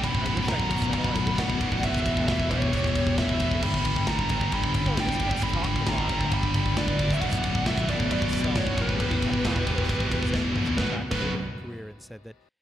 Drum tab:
CC |----------------|----------------|x---------------|----------------|
RD |x-x-x-x-x-x-x-x-|x-x-x-x-x-x-x-x-|--x-x-x-x-x-x-x-|x-x-x-x-x-x-x-x-|
SD |----o-------o---|----o-------o---|----o-------o---|----o-------o---|
T2 |----------------|----------------|----------------|----------------|
FT |----------------|----------------|----------------|----------------|
BD |oooooooooooooooo|oooooooooooooooo|oooooooooooooooo|oooooooooooooooo|

CC |----------------|----------------|---x------------|
RD |x-x-x-x-x-x-x-x-|x-x-x-x-x-x-----|----------------|
SD |----o-------o---|----o-------o---|o---------------|
T2 |----------------|--------------o-|----------------|
FT |----------------|---------------o|----------------|
BD |oooooooooooooooo|ooooooooooooo---|o--o------------|